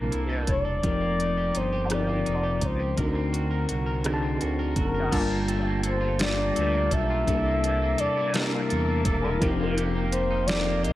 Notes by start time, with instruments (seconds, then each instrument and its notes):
Already playing: tine electric piano C3 G3 A#3 D4 E4 A4 A5, clean electric guitar C3 A#3 E4 A4, flugelhorn A#4
0.12 analog synth bass C2, clean electric guitar E4, closed hi-hat
0.29 clean electric guitar A4
0.47 analog synth bass E1, clean electric guitar E4, kick, closed hi-hat
0.51 flugelhorn D5
0.65 clean electric guitar A4
0.83 analog synth bass F1, clean electric guitar F3 G4, tine electric piano F3 C4 D#4 G4 A#4, kick, closed hi-hat
1.00 clean electric guitar A#3
1.19 clean electric guitar D#4, closed hi-hat
1.37 clean electric guitar G4
1.55 analog synth bass G1, clean electric guitar D#4, flugelhorn C5, closed hi-hat
1.73 clean electric guitar G4
1.90 clean electric guitar F3 G4, tine electric piano F3 C4 D#4 G4 A#4, cross-stick, closed hi-hat
1.94 flugelhorn D5
2.08 clean electric guitar A#3
2.26 analog synth bass F1, clean electric guitar D#4, closed hi-hat
2.43 clean electric guitar G4
2.61 analog synth bass C#2, clean electric guitar D#4, kick, closed hi-hat
2.66 flugelhorn C5
2.79 clean electric guitar G4
2.97 analog synth bass D2, clean electric guitar D3 A#4, tine electric piano D3 C4 D#4 F#4 A#4, kick, closed hi-hat
3.01 flugelhorn A#4
3.15 clean electric guitar C4
3.33 clean electric guitar F#4, closed hi-hat
3.51 clean electric guitar A#4
3.69 analog synth bass C2, clean electric guitar F#4, closed hi-hat
3.86 clean electric guitar A#4
4.04 clean electric guitar D3 A#4, tine electric piano D3 C4 D#4 F#4 G#4, cross-stick, closed hi-hat
4.14 tine electric piano A5
4.23 clean electric guitar C4
4.41 analog synth bass D2, clean electric guitar F#4, closed hi-hat
4.59 clean electric guitar A#4
4.76 analog synth bass F#1, clean electric guitar F#4, flugelhorn A#4, kick, closed hi-hat
4.94 clean electric guitar A#4
5.11 analog synth bass G1, clean electric guitar G3 A4, tine electric piano G3 A#3 D4 F4 A5, tonewheel organ F4 G4 G5 A5, kick, closed hi-hat, crash
5.29 clean electric guitar A#3
5.48 clean electric guitar A4, closed hi-hat
5.67 clean electric guitar A#3
5.83 clean electric guitar A4, flugelhorn C5, closed hi-hat
6.01 clean electric guitar F4
6.19 clean electric guitar G3 A4, tine electric piano G3 A#3 D4 F4 A4, flugelhorn D5, snare, closed hi-hat
6.37 clean electric guitar A#3
6.55 analog synth bass D2, clean electric guitar A4, closed hi-hat
6.73 clean electric guitar A#3
6.91 analog synth bass B1, clean electric guitar A4, flugelhorn E5, kick, closed hi-hat
7.10 clean electric guitar F4
7.27 analog synth bass C2, tine electric piano C3 G3 A#3 D4 E4 A4, clean electric guitar C3 A4, tonewheel organ A#3 E5 D6, kick, closed hi-hat
7.46 clean electric guitar A#3
7.63 clean electric guitar A4, closed hi-hat
7.82 clean electric guitar A#3
7.98 analog synth bass E2, clean electric guitar A4, flugelhorn D5, closed hi-hat
8.17 clean electric guitar E4
8.34 tine electric piano C3 G3 A#3 D4 E4 G4, clean electric guitar C3 A4, flugelhorn A#4, snare, closed hi-hat
8.53 clean electric guitar A#3
8.69 analog synth bass E2, clean electric guitar A4, closed hi-hat
8.88 clean electric guitar A#3
9.05 analog synth bass E1, clean electric guitar A4, flugelhorn A#4, kick, closed hi-hat
9.24 clean electric guitar E4
9.40 analog synth bass F1, tine electric piano F3 C4 D#4 G4 A#4, clean electric guitar F3 G4, tonewheel organ F5 G5, kick, closed hi-hat
9.60 clean electric guitar A#3
9.78 clean electric guitar G4, closed hi-hat
9.95 clean electric guitar A#3
10.12 clean electric guitar G4, flugelhorn C5, closed hi-hat
10.30 clean electric guitar D#4
10.48 tine electric piano F3 C4 D#4 G4 A4, clean electric guitar F3 G4, flugelhorn D5, snare, closed hi-hat
10.57 tine electric piano A#4
10.66 clean electric guitar A#3
10.83 analog synth bass C2, clean electric guitar G4, flugelhorn D#5, closed hi-hat